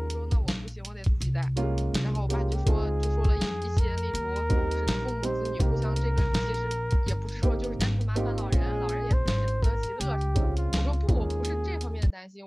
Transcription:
Already playing: upright bass D#2, upright piano G#3 A#3 C#4 F4, flugelhorn A#4
0.10 closed hi-hat
0.31 kick, closed hi-hat
0.47 upright bass A#1, snare, closed hi-hat
0.68 closed hi-hat
0.85 closed hi-hat
1.04 kick, closed hi-hat
1.21 upright bass C2, closed hi-hat
1.43 closed hi-hat
1.56 upright piano G3 A#3 C#4 F4, closed hi-hat
1.62 upright piano G#3
1.78 closed hi-hat
1.94 upright bass C2, snare, closed hi-hat
2.15 closed hi-hat
2.29 upright piano G#3 A#3 C#4 G4, flugelhorn F4, closed hi-hat
2.52 flugelhorn G4, closed hi-hat
2.66 upright bass C#2, upright piano G#3 C4 D#4 F4, flugelhorn G#4, kick, closed hi-hat
3.03 closed hi-hat
3.24 kick, closed hi-hat
3.40 upright bass F2, snare, closed hi-hat
3.62 closed hi-hat
3.77 flugelhorn A#4, kick, closed hi-hat
3.98 closed hi-hat
4.13 upright bass D#2, closed hi-hat
4.36 closed hi-hat
4.49 upright piano G3 C4 D#4 F#4, kick, closed hi-hat
4.57 upright piano G4
4.71 closed hi-hat
4.87 upright bass A#1, snare, closed hi-hat
5.08 closed hi-hat
5.22 upright piano G3 C4 D#4 G4, flugelhorn C5, closed hi-hat
5.45 closed hi-hat
5.59 upright bass C2, upright piano A#3 C4 D#4 G4, flugelhorn A#4, kick, closed hi-hat
5.82 closed hi-hat
5.96 closed hi-hat
6.18 kick, snare, closed hi-hat
6.33 upright bass A#1, snare, closed hi-hat
6.54 closed hi-hat
6.71 closed hi-hat
6.91 muted upright bass stroke, kick, closed hi-hat
7.07 upright bass G1, closed hi-hat
7.29 closed hi-hat
7.42 upright piano A#3 C4 D#4 G4, kick, closed hi-hat
7.64 closed hi-hat
7.79 upright bass G#1, snare, closed hi-hat
8.01 closed hi-hat
8.15 upright piano A#3 C4 D#4 G4, flugelhorn F4, closed hi-hat
8.38 flugelhorn G4, closed hi-hat
8.49 upright bass A#1, upright piano G#3 C4 C#4, flugelhorn G4, kick, closed hi-hat
8.53 upright piano F4, flugelhorn G#4
8.89 closed hi-hat
9.11 flugelhorn C5, kick, closed hi-hat
9.26 upright bass G#1, snare, closed hi-hat
9.48 closed hi-hat
9.63 flugelhorn A#4, kick, closed hi-hat
9.83 muted upright bass stroke, closed hi-hat
10.00 upright bass C#2, flugelhorn G4, closed hi-hat
10.21 closed hi-hat
10.35 upright piano G#3 C4 C#4 D#4, kick, closed hi-hat
10.43 upright piano F4
10.57 flugelhorn F4, closed hi-hat
10.73 upright bass C#2, snare, closed hi-hat
10.93 closed hi-hat
11.07 upright bass D#2, upright piano G#3 A#3 C#4 F4, flugelhorn G#4, kick, closed hi-hat
11.30 closed hi-hat
11.45 closed hi-hat
11.81 closed hi-hat
12.02 kick, closed hi-hat

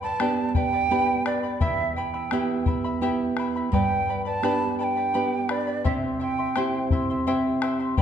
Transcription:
Already playing: nylon-string guitar G2
0.03 charango B4 D5 B5, quena A5
0.20 nylon-string guitar B3 D4 G4, charango G4 B4 D5 G5 B5, bombo rim
0.49 quena A5
0.55 charango B4 D5 G5 B5, quena G5, bombo low
0.73 charango B4 D5 B5
0.91 nylon-string guitar B3 D4 G4, charango G4 B4 D5 G5 B5
1.26 charango B4 D5 G5 B5, quena D5, bombo rim
1.43 charango B4 D5 B5
1.60 nylon-string guitar E2, charango E4 G4 E5 G5 B5, quena E5, bombo low
1.96 charango E4 E5 G5 B5, quena G5
2.14 charango E4 E5 B5, bombo rim
2.31 nylon-string guitar B3 E4 G4, charango E4 G4 E5 G5 B5, bombo rim
2.48 bombo rim
2.66 charango E4 E5 G5 B5, bombo low
2.84 charango E4 E5 B5
3.01 nylon-string guitar B3 E4 G4, charango E4 G4 E5 G5 B5
3.37 charango E4 E5 G5 B5, bombo rim
3.56 charango E4 E5 B5
3.72 nylon-string guitar G2, charango G4 B4 D5 G5 B5, quena G5, bombo low
3.90 bombo rim
4.08 charango B4 D5 G5 B5
4.25 charango B4 D5 B5, quena A5
4.42 nylon-string guitar B3 D4 G4, charango G4 B4 D5 G5 B5, bombo rim
4.79 charango B4 D5 G5 B5, quena A5
4.84 quena G5
4.96 charango B4 D5 B5
5.14 nylon-string guitar B3 D4 G4, charango G4 B4 D5 G5 B5
5.49 charango B4 D5 G5 B5, quena D5, bombo rim
5.67 charango B4 D5 B5
5.84 nylon-string guitar C3, charango E4 C5 E5 G5 C6, quena E5, bombo low
6.03 bombo rim
6.20 charango E4 E5 G5 C6, quena G5
6.38 charango E4 E5 C6
6.56 nylon-string guitar C4 E4 G4, charango E4 C5 E5 G5 C6, bombo rim
6.90 charango E4 E5 G5 C6, bombo low
7.10 charango E4 E5 C6
7.27 nylon-string guitar C4 E4 G4, charango E4 C5 E5 G5 C6
7.62 charango E4 E5 G5 C6, bombo rim
7.80 charango E4 E5 C6
7.97 nylon-string guitar G2, charango G4 B4 D5 G5, bombo low

